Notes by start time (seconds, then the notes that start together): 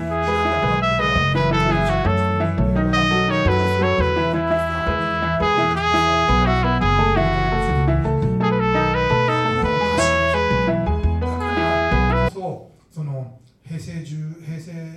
Already playing: E2 E3 E4 E5
0.11 G#4
0.27 G#3 G#4 B4
0.45 E3 E4 E5
0.62 B1 G#3 G#4 B4
0.82 E5
0.99 G#3 G#4 B4 D#5
1.15 F#1
1.35 E3 E4 B4 E5
1.51 E3 E4 A4 E5
1.69 E3 E4 G#4 E5
1.89 F#4
2.05 F#2 A3 A4 C#5
2.40 E3 E4 E5
2.57 B1 A3 A4 C#5
2.75 D#3 D#4 D#5
2.94 D#5
3.10 F#3 F#4 A4
3.28 D#3 D#4 C#5 D#5
3.45 F#2 F#3 F#4 A4 B4
3.81 F#3 F#4 A4 C#5
3.98 E2 B4
4.16 E3 E4 E5
4.33 E3 E4 E5
4.50 E3 E4 E5
4.86 E2 G#3 G#4 B4
5.22 E3 E4 E5
5.40 E2 G#3 G#4 B4
5.58 E3 E4 E5
5.75 G#4
5.93 E3 E4 E5
6.28 B1 B3 B4 B5
6.46 E4 F#4 E5 E6
6.63 B3 E4 B4 B5
6.81 F#1 G#4
6.99 A3 A4 A5
7.16 E3 E4 F#4 E5
7.52 A3 A4 A5
7.69 C#2
7.87 E3 E4 E5
8.04 C#2 A3 A4 A5
8.22 B1
8.40 A3 G#4 A4 A5
8.51 B4
8.60 A4
8.74 D#3 D#4 D#5
8.94 B4
9.10 B2 A3 A4 A5
9.27 D#4 A4 D#5 D#6
9.44 A3 A4 A5
9.62 E2 B4
9.80 G#3 G#4 G#5
9.97 E3 E4 C#5 E5
10.33 G#3 G#4 B4 G#5
10.50 B1
10.67 E3 E4 E5
10.86 D#2 G#3 G#4 G#5
11.03 E2
11.21 B3 B4 B5
11.41 G#4
11.57 E3 E4 E5
11.91 B1 B3 B4 B5
12.10 E4 B4 E5 E6